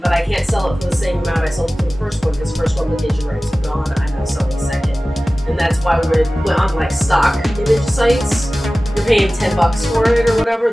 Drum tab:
HH |xx-xxx-xxx-xxx-x|xx-xxx-xxx-xxx-x|xx-xxx-xxx-xxx-x|xx-xxx-xxx-xxx-x|
SD |----------------|----------------|----------------|----------------|
BD |o---o---o---o---|o---o---o---o---|o---o---o---o---|o---o---o---o---|

HH |xxoxxxoxxxoxxxox|xxoxxxoxxxoxxxox|
SD |----o-------o---|--o-o-------o---|
BD |o---o---o---o---|o---o---o---o---|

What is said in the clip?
but I can't sell it for the same amount I sold it to the first one because first publication rights are gone. I'm now selling second, and that's why we're when on like stock image sites, you're paying ten bucks for it or whatever.